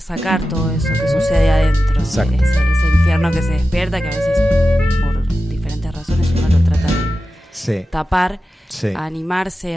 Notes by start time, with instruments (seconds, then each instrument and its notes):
0.16 snare
0.29 high tom
0.42 mid tom
0.54 upright bass A1, snare, open hi-hat
0.81 kick
0.85 clarinet C5
0.95 closed hi-hat
0.99 clarinet C#5
1.20 open hi-hat
1.34 upright bass F#1, open hi-hat
1.63 clarinet A4
1.74 closed hi-hat
1.98 upright bass A1, open hi-hat
2.13 upright bass B1, snare, open hi-hat
2.39 clarinet C5, kick
2.53 clarinet D5, closed hi-hat
2.79 open hi-hat
2.93 upright bass E2, open hi-hat
3.22 clarinet B4
3.32 upright bass B1, closed hi-hat
3.58 open hi-hat
3.72 upright bass A1, open hi-hat
4.00 clarinet C5
4.11 clarinet C#5, closed hi-hat
4.36 upright bass G#1, open hi-hat
4.51 upright bass E1, open hi-hat
4.79 clarinet A4
4.90 closed hi-hat
5.30 upright bass A1, open hi-hat
5.69 closed hi-hat
5.94 muted upright bass stroke, open hi-hat
6.08 upright bass E1, snare
6.21 snare
6.35 snare
6.48 upright bass E2, snare
6.74 kick, crash
6.88 upright bass A1, clarinet A4, snare, ride bell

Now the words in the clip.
sacar todo eso que sucede adentro, ese, ese infierno que se despierta, que a veces Mm. por diferentes razones uno lo trata de Sí, tapar, sí. a animarse